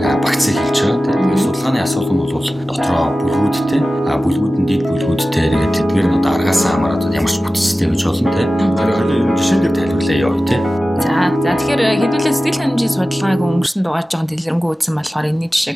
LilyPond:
\new Staff \with { instrumentName = "Tine electric piano" } { \time 4/4 \key fis \dorian \tempo 4 = 88 << { <cis' a'>16 r2. r8. | r2. e''16 <e' cis''>16 <dis' b' a''>16 <b gis'>16~ | <b gis'>16 r2. r8. | r2. b''16 <e' cis'' a''>16 <gis' e'' fis''>16 <b' gis''>16~ |
<b' gis''>16 r2. r8. | } \\ { <cis b dis' e' gis'>8 r16 <cis b dis' e' gis'>8 r16 <cis b dis' e' g' gis'>4. r4 | <cis b dis' e' gis'>8 r16 <cis b dis' e' gis'>8 r16 <cis b dis' e' gis'>4. r4 | <fis, a cis' e' gis'>8 r16 <fis, a cis' e' gis'>8 r16 <fis, gis a cis' e' gis'>4. r4 | <fis, a cis' e' gis'>8 r16 <fis, a cis' e' gis'>8 r16 <fis, a cis' e' gis'>4. r4 |
<cis b dis' e' gis'>8 r16 <cis b dis' e' gis'>8 r16 <cis b dis' e' gis'>4. r4 | } >> }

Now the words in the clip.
багцыг хэлж байгаа тийм. Тэгээд судалгааны асуулт нь бол дотроо бүлгүүдтэй бүлгүүд нь дид бүлгүүдтэй тэгээд тэдгээр нь одоо аргаасаа хамаарат ямар ч бүтцтэй гэж болно тийм. За тэгээд хоёлоо ер нь жишээн дээр тайлбарлая явъя тийм. За за тэгэхээр хэдүүлээ сэтгэл хангамжийн судалгааг өнгөрсөн дугаар жоохон дэлгэрэнгүй үзсэн болохоор энэний жишээг